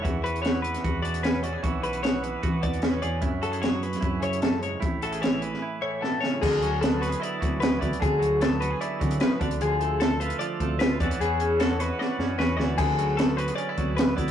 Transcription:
<<
  \new Staff \with { instrumentName = "Clean electric guitar" } { \time 4/4 \key d \lydian \tempo 4 = 151 r8 b'8 cis''8 b'4 d''8 b'8 d''8 | r8 b'8 cis''8 b'4 d''8 b'8 d''8 | r8 a'8 cis''8 b'4 cis''8 a'8 cis''8 | r8 a'8 cis''8 b'4 cis''8 a'8 cis''8 |
gis'4 a'8 b'8 d''4 b'8 d''8 | gis'4 a'8 b'8 d''4 b'8 d''8 | gis'4 a'8 b'8 d''4 b'8 d''8 | gis'4 a'8 b'8 d''4 b'8 d''8 |
gis'4 a'8 b'8 d''4 b'8 d''8 | }
  \new Staff \with { instrumentName = "Clean electric guitar" } { \time 4/4 \key d \lydian << { fis'8 fis'4. fis'4 cis'8 fis'16 gis'16 | fis'8 fis'4. fis'4 cis'8 gis'8 | e'8 fis'16 gis'4~ gis'16 e'2 | e'8 fis'16 gis'4~ gis'16 e'2 |
r4 b8 fis'16 gis'16 e'4 b8 e'8 | r4 b8 fis'16 gis'16 e'4 b8 r8 | r8 a8 a'8 f'4 a8 f'8 <b cis' fis'>8~ | <b cis' fis'>8 cis'8 fis'8 fis'4 cis'8 fis'4~ |
fis'4 b8 fis'16 gis'16 cis'16 e'8. b8 e'8 | } \\ { e4 b4. b,4. | e4 b4. b,4. | fis,4 fis4. cis8 fis,8 gis,8 | a,4 e4. a,8 b,8 cis8 |
d8 fis2 fis4. | d8 fis2 fis4 d8 | f2 f4. e8 | b2 b4. e8 |
d8 fis2 fis4. | } >> }
  \new Staff \with { instrumentName = "Picked electric bass" } { \clef bass \time 4/4 \key d \lydian e,2 e,2 | b,,2 e8 e,4 e,8 | fis,2 fis,2 | a,,2 r2 |
d,2 r8 d,4 d,16 r16 | d,2 r8 d8 r8 d,8 | d,2 r8 d,4 e,16 r16 | e,2 r8 fis,8 e,8 d,8 |
d,2 r8 d,4 d,16 r16 | }
  \new DrumStaff \with { instrumentName = "Drums" } \drummode { \time 4/4 <hh bd>8 hh16 hh16 <hh sn>8 hh16 <hh sn>16 <hh bd>8 hh16 hh16 <hh sn>8 hh8 | <hh bd>8 hh16 hh16 <hh sn>8 hh8 <hh bd>8 <hh bd>16 hh16 <hh sn>8 hh8 | <hh bd>8 hh16 hh16 <hh sn>8 hh16 <hh sn>16 <hh bd>8 hh16 hh16 <hh sn>8 hh8 | <hh bd>8 hh16 hh16 <hh sn>8 hh16 sn16 r4 sn8 sn8 |
<cymc bd>8 hh8 <hh sn>8 <hh sn>16 hh16 hh8 <hh bd>8 <hh sn>8 <hh bd>16 hh16 | <hh bd>8 hh8 <hh sn>8 hh8 hh8 <hh bd>16 hh16 <hh sn>8 <hh bd>16 hh16 | hh8 hh8 <hh sn>8 hh16 hh16 hh8 <hh bd>8 <hh sn>8 <hh bd>16 hh16 | hh8 hh8 <hh sn>8 <hh sn>8 sn8 sn8 sn8 sn8 |
<cymc hh bd>8 hh8 <hh sn>8 hh16 hh16 hh8 <hh bd>8 <hh sn>8 <hh bd>8 | }
>>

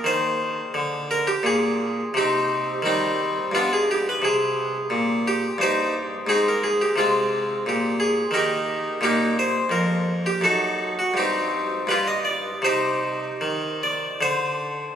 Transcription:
<<
  \new Staff \with { instrumentName = "Harpsichord" } { \time 3/4 \key c \minor \tempo 4 = 86 c''4. bes'16 g'16 aes'4 | <c' ees' g'>4 <g c' ees'>4 <b d' f'>16 aes'16 g'16 b'16 | aes'4. g'8 <ees' g' c''>8 r8 | <c' ees' aes'>16 bes'16 aes'16 g'16 <aes c' f'>4 g'8 aes'8 |
<ees' g' bes'>4 <bes ees' g'>8 c''8 bes'8. g'16 | <dis' fis' a'>8. fis'16 <c' ees' g'>4 <f' g' b'>16 ees''16 d''8 | <ees' g' c''>4. d''8 c''4 | }
  \new Staff \with { instrumentName = "Harpsichord" } { \clef bass \time 3/4 \key c \minor ees4 d4 bes,4 | c4 ees4 g,4 | c4 bes,4 g,4 | aes,4 c4 bes,4 |
ees4 bes,4 f,4 | fis,4 g,4 g,4 | c4 ees4 d4 | }
>>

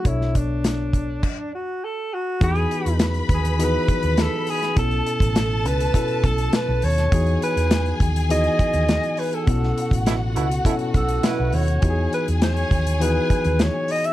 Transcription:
<<
  \new Staff \with { instrumentName = "String section" } { \time 4/4 \key e \major \tempo 4 = 102 r1 | <b' b''>1 | <a' a''>1 | <gis' gis''>1 |
<fis' fis''>1 | <gis' gis''>1 | }
  \new Staff \with { instrumentName = "Alto saxophone" } { \time 4/4 \key e \major e'8 d'2 fis'8 a'8 fis'8 | gis'4 r8 gis'8 b'4 a'8 gis'8 | a'4 a'8 b'4 a'8 b'8 cis''8~ | cis''8 b'4 r8 dis''4. b'16 a'16~ |
a'8. r4. r16 a'8 b'8 cis''8~ | cis''8 b'8 cis''4 b'4 cis''8 dis''16 e''16 | }
  \new Staff \with { instrumentName = "Tine electric piano" } { \time 4/4 \key e \major <b, b d' a' cis''>4. r2 r8 | <e b dis' fis' gis'>4. r8 <e b dis' fis' gis'>4. r8 | <b, b cis' e' a'>4. r8 <b, b cis' e' a'>4. r8 | <e b dis' fis' gis'>4. r8 <e b dis' fis' gis'>4. r8 |
<b, b cis' e' a'>4. r8 <b, b cis' e' a'>4. r8 | <e b dis' fis' g' gis'>4. r8 <e b dis' fis' gis'>4. r8 | }
  \new Staff \with { instrumentName = "Trombone section" } { \time 4/4 \key e \major r1 | r1 | r1 | r1 |
r4 <b, a e'>16 r16 <b, a e'>16 r16 <b, a e'>16 r8. <b, a e'>8. r16 | r1 | }
  \new Staff \with { instrumentName = "Fingered electric bass" } { \clef bass \time 4/4 \key e \major b,,2 r2 | e,8 r16 e,8. dis,4 r16 dis,8 r8. | b,,8 r16 a,,8. cis,8 r8 b,,8 r16 b,,16 dis,8 | e,8 r16 e,8. dis,4 r16 dis,8 r8. |
b,,8 r16 a,,8. cis,8 r8 b,,8 r16 b,,16 dis,8 | e,8 r16 e,8. dis,4 r16 dis,8 r8. | }
  \new DrumStaff \with { instrumentName = "Drums" } \drummode { \time 4/4 <hh bd>16 sn16 <hh bd>8 <hh sn>8 <hh bd>8 <cymc bd>4 r4 | <hh bd>16 hh16 hh16 hh16 <hh sn>16 hh16 <hh bd>16 hh16 hh8 <hh bd>16 hh16 <hh sn>8 hho16 <hh sn>16 | <hh bd>16 hh16 hh16 <hh bd>16 <hh sn>8 hh16 hh16 <hh bd>16 hh16 <hh bd>16 hh16 <hh sn>8 hho16 <hh sn>16 | <hh bd>16 hh16 hh16 hh16 <hh sn>16 hh16 <hh bd>16 hh16 hh16 hh16 <hh bd>16 hh16 <hh sn>16 hh16 hho16 hh16 |
<hh bd>16 sn16 hh16 <hh bd>16 <hh sn>8 hh16 hh16 <hh bd>16 hh16 <hh bd>16 hh16 <hh sn>8 hho16 hh16 | <hh bd>8 hh16 hh16 <hh sn>16 hh16 <hh bd>16 hh16 hh8 <hh bd>16 hh16 <hh sn>8 hho16 hh16 | }
>>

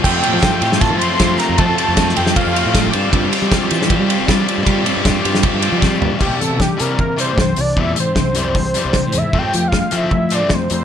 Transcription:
<<
  \new Staff \with { instrumentName = "Analog synth lead" } { \time 4/4 \key c \major \tempo 4 = 155 g''2 a''8 c'''4 bes''8 | a''8 a''4 g''8 f''4. r8 | r1 | r1 |
g'8 a'8 g'8 bes'8 bes'8 c''8 c''8 d''8 | e''8 c''2. e''8 | g''8. f''8. e''4 d''8 c''8 c''8 | }
  \new Staff \with { instrumentName = "Clean electric guitar" } { \time 4/4 \key c \major <f a c' g'>8 <a c' g'>8 <f a c' g'>8 <f a c' g'>8 <f a c' g'>8 <a c' g'>8 <f a c' g'>8 <a c' g'>8 | <f a c' g'>8 <a c' g'>8 <f a c' g'>8 <f a c' g'>8 <f a c' g'>8 <a c' g'>8 <f a c' g'>8 <g c' f' g'>8 | <g c' f' g'>8 <c' f' g'>8 <g c' f' g'>8 <g c' f' g'>8 <g c' f' g'>8 <c' f' g'>8 <g c' f' g'>8 <c' f' g'>8 | <g c' f' g'>8 <c' f' g'>8 <g c' f' g'>8 <g c' f' g'>8 <g c' f' g'>8 <c' f' g'>8 <g c' f' g'>8 <c' f' g'>8 |
r1 | r1 | r1 | }
  \new Staff \with { instrumentName = "Overdriven electric guitar" } { \time 4/4 \key c \major <f a c' f'>8 <a c' f'>8 <f a c' f'>8 <a c' f'>4 <a c' f'>8 <f a c' f'>4 | <f a c' f'>8 <a c' f'>8 <f a c' f'>8 <a c' f'>4 <a c' f'>8 <f a c' f'>8 <g c' f' g'>8 | <g c' f' g'>8 <c' f' g'>8 <g c' f' g'>8 <c' f' g'>4 <c' f' g'>8 <g c' f' g'>4 | <g c' f' g'>8 <c' f' g'>8 <g c' f' g'>8 <c' f' g'>4 <c' f' g'>8 <g c' f' g'>4 |
<c e g>8 <c e>8 <c e>8 <c e g>8 <c e>8 <c e g>8 <c e>8 <c e>8 | <c e g>8 <c e>8 <c e>8 <c e g>8 <c e>8 <c e g>8 <c e>8 <c e>8 | <f a c'>8 <f a>8 <f a>8 <f a c'>8 <f a>8 <f a c'>8 <f a>8 <f a>8 | }
  \new Staff \with { instrumentName = "Fingered electric bass" } { \clef bass \time 4/4 \key c \major f,8 r16 f8 r16 a,8. f8 r16 f8 r16 f,16 | f8 r16 f,8. f,8 r16 f,8 a,8. g,16 r16 | g,8 r16 g8 r16 e8. g8 r16 g8 r16 g,16 | g8 r16 g,8. g,8 r16 g,8 f8. g,16 r16 |
c,16 r16 c8 r8 c4. c,8 c,8 | e,8 r8 c,4.~ c,16 c,8 r16 e,16 r16 | f,16 r16 f8 r8 f4. f,8 f,8 | }
  \new DrumStaff \with { instrumentName = "Drums" } \drummode { \time 4/4 <cymc bd>8 cymr8 <bd cymr sn>8 cymr16 sn16 <bd cymr>8 cymr8 <bd cymr sn>8 <cymr sn>8 | <bd cymr>8 cymr8 <bd cymr sn>8 cymr16 sn16 <bd cymr>8 cymr8 <bd cymr sn>8 cymr8 | <bd cymr>8 cymr8 <bd cymr sn>8 cymr16 sn16 <bd cymr>8 cymr8 <bd cymr sn>8 cymr8 | <bd cymr>8 cymr8 <bd cymr sn>8 cymr16 sn16 <bd cymr>8 cymr8 <bd sn>8 tomfh8 |
<cymc bd>8 hh8 <bd sn>8 hh8 bd8 hh8 <bd sn>8 hh8 | bd8 hh8 <bd sn>8 hh8 bd8 hh8 <bd sn>8 hh8 | bd8 hh8 <bd sn>8 hh8 bd8 hh8 <bd sn>8 hh8 | }
>>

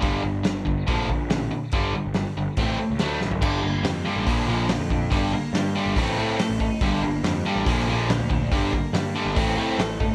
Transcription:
<<
  \new Staff \with { instrumentName = "Clean electric guitar" } { \time 4/4 \key g \minor \tempo 4 = 142 r1 | r1 | g,8 bes8 g8 d'8 bes,8 bes8 f8 d'8 | g,8 bes8 g8 d'8 a,8 c'8 a8 ees'8 |
g,8 bes8 g8 d'8 bes,8 bes8 f8 d'8 | g,8 bes8 g8 d'8 a,8 c'8 a8 ees'8 | }
  \new Staff \with { instrumentName = "Overdriven electric guitar" } { \clef bass \time 4/4 \key g \minor <g, d g>8 <g, d>8 <g, d>8 <g, d>8 <bes, d f>8 <bes, d>8 <bes, d>8 <bes, d>8 | <g, d g>8 <g, d>8 <g, d>8 <g, d>8 <a, a c'>8 <a, a>8 <d fis a>8 <d fis>8 | <g, d g>8 <g, d>8 <g, d>8 <g, d g>8 <bes, d f>8 <bes, d f>8 <bes, d>8 <bes, d>8 | <g, d g>8 <g, d>8 <g, d>8 <g, d g>8 <a, a c'>8 <a, a c'>8 <a, a>8 <a, a>8 |
<g, d g>8 <g, d>8 <g, d>8 <g, d g>8 <bes, d f>8 <bes, d f>8 <bes, d>8 <bes, d>8 | <g, d g>8 <g, d>8 <g, d>8 <g, d g>8 <a, a c'>8 <a, a c'>8 <a, a>8 <a, a>8 | }
  \new Staff \with { instrumentName = "Picked electric bass" } { \clef bass \time 4/4 \key g \minor g,,2 bes,,8 bes,,8 a,,8 r8 | g,,8 r16 g,,8 r16 g,,16 r16 a,,8 r16 cis,16 d,8 a,,8 | g,,4 f,8 r16 a,,16 bes,,8 bes,,8. f,8. | g,,8 r8 g,8 r16 g,,16 a,,8 a,8 r16 a,,8 r16 |
g,,4 f,8 r16 a,,16 bes,,8 bes,,8. d,8. | g,,8 r8 g,8 r16 g,,16 a,,8 a,8 a,,8 g,,8 | }
  \new DrumStaff \with { instrumentName = "Drums" } \drummode { \time 4/4 <hho bd>4 <hho sn>8 bd8 <hho bd>8 bd8 <hho sn>4 | <hho bd>4 <hho sn>4 <hho bd>4 <hho sn>8 sn16 tomfh16 | <cymc bd>4 <hho sn>4 <hho bd>4 <hho sn>8 bd8 | <hho bd>4 <hho sn>4 <hho bd>4 <hho sn>8 bd8 |
<hho bd>4 <hho sn>4 <hho bd>4 <hho sn>8 bd8 | <hho bd>8 bd8 <hho sn>4 <hho bd>4 <hho sn>8 bd8 | }
>>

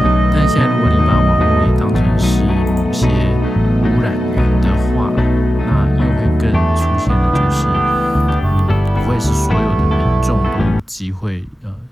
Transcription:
<<
  \new Staff \with { instrumentName = "String machine" } { \time 4/4 \key b \minor \tempo 4 = 111 <dis b a'>1 | <b a' dis''>1~ | <b a' dis''>1 | r1 |
r1 | }
  \new Staff \with { instrumentName = "Clean electric guitar" } { \time 4/4 \key b \minor <b, fis a dis'>4 <b, fis a dis'>8. <fis a dis'>8. <b, fis a dis'>4 <b, fis a dis'>8 | <b, fis a dis'>8 <b, fis a dis'>4 <b, fis a dis'>8. <fis a dis'>8. <b, fis a dis'>4 | <b, fis a dis'>8 <b, fis a dis'>4 <b, fis a dis'>8. <fis a dis'>8. <b, fis a dis'>4 | <e a d' g'>8 <e a d' g'>4 <e a d' g'>8. <e a d' g'>4 <a d' g'>8. |
<g b e' a'>8 <g b e' a'>4 <g b e' a'>8. <g b e' a'>4 <b e' a'>16 <a, g b cis'>8 | }
  \new Staff \with { instrumentName = "Melodica" } { \time 4/4 \key b \minor dis''2. r4 | r1 | r1 | a4 b4 b4. a8 |
g4 g8 a2 r8 | }
  \new Staff \with { instrumentName = "Picked electric bass" } { \clef bass \time 4/4 \key b \minor b,,4 b,8 dis,8 b,,8 dis,8 b,,16 r16 a,,8 | b,,4~ b,,16 r16 b,,4 a,,4 r8 | b,,4~ b,,16 r16 b,,4 cis,4 dis,8 | e,4 b,,8 cis,4. d,8 fis,,8 |
g,,4 d,8 a,,8 d,8 b,,4 a,,8 | }
>>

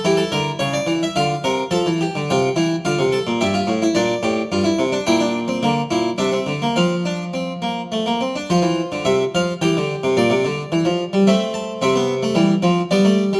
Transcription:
<<
  \new Staff \with { instrumentName = "Harpsichord" } { \time 3/4 \key d \minor \tempo 4 = 107 << { g'16 a'16 bes'8 cis''16 d''8 e''16 f''4 | a''4 g''4 f''4 | e''4 d''2 | \key f \major g''2 e''4 |
f''2~ f''8 r8 | c''4 e''8 f''8 g''4 | d''2 e''8 a''8 | e''2 d''4 | } \\ { e'2 f'8 bes'8 | a'8 g'8 f'8 e'8 f'8 a'8 | g'16 f'8 e'16 d'8 g'8 f'16 e'8 d'16 | e'16 d'8 c'16 bes8 e'8 d'16 c'8 bes16 |
c'8 d'8 c'8 bes8 a16 bes16 c'16 d'16 | f'2 g'4~ | g'2 c'4 | c'16 b8 a16 g8 c'8 b16 a8 g16 | } >> }
  \new Staff \with { instrumentName = "Harpsichord" } { \clef bass \time 3/4 \key d \minor e8 d8 cis8 e8 d8 c8 | f16 e8 d16 c8 e8 d16 c8 bes,16 | g,8 a,8 bes,8 a,8 g,8 c8 | \key f \major bes,4 d8 bes,8 c8 d8 |
f2~ f8 r8 | f16 e8 d16 c8 f8 e16 d8 c16 | bes,16 c16 d8 e16 f8 g16 a4 | c4 e8 f8 g4 | }
>>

